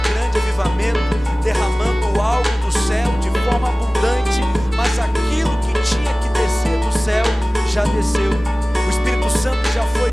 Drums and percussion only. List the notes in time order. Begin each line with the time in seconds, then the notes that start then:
0.05 cross-stick, clap, low woodblock, shaker
0.22 high agogo, shaker
0.35 cross-stick, open hi-hat
0.52 shaker
0.65 kick, high agogo, shaker
0.82 shaker
0.95 cross-stick
1.12 kick, cross-stick, shaker
1.25 high agogo, low woodblock, shaker
1.42 shaker
1.55 cross-stick, open hi-hat, high agogo, shaker
1.72 shaker
1.85 kick, shaker
2.02 high agogo, shaker
2.15 kick, cross-stick, shaker
2.32 shaker
2.45 cross-stick, clap, low woodblock, shaker
2.61 high agogo, shaker
2.75 cross-stick, open hi-hat
2.92 shaker
3.05 kick, high agogo, shaker
3.22 shaker
3.35 cross-stick
3.52 kick, cross-stick, shaker
3.65 high agogo, low woodblock, shaker
3.82 shaker
3.95 cross-stick, open hi-hat, high agogo, shaker
4.12 shaker
4.25 shaker
4.42 high agogo, shaker
4.55 kick, cross-stick, shaker
4.72 shaker
4.85 cross-stick, clap, low woodblock, shaker
5.01 high agogo, shaker
5.15 cross-stick, open hi-hat
5.32 shaker
5.45 kick, high agogo, shaker
5.62 shaker
5.75 cross-stick, shaker
5.92 kick, cross-stick, shaker
6.05 high agogo, low woodblock, shaker
6.22 shaker
6.35 cross-stick, open hi-hat, high agogo, shaker
6.52 shaker
6.65 kick, shaker
6.82 high agogo, shaker
6.95 kick, cross-stick, shaker
7.12 shaker
7.25 cross-stick, clap, low woodblock, shaker
7.42 high agogo, shaker
7.55 cross-stick, open hi-hat, shaker
7.72 shaker
7.85 kick, high agogo, shaker
8.02 shaker
8.15 cross-stick
8.32 kick, cross-stick, shaker
8.45 high agogo, low woodblock, shaker
8.62 shaker
8.75 cross-stick, open hi-hat, high agogo, shaker
8.92 shaker
9.05 shaker
9.22 high agogo, shaker
9.35 kick, cross-stick, shaker
9.52 shaker
9.65 cross-stick, clap, low woodblock, shaker
9.81 high agogo, shaker
9.95 cross-stick, open hi-hat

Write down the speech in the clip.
grande avivamento, derramando algo do céu de forma abundante, mas aquilo que tinha que descer do céu já desceu. O Espírito Santo já foi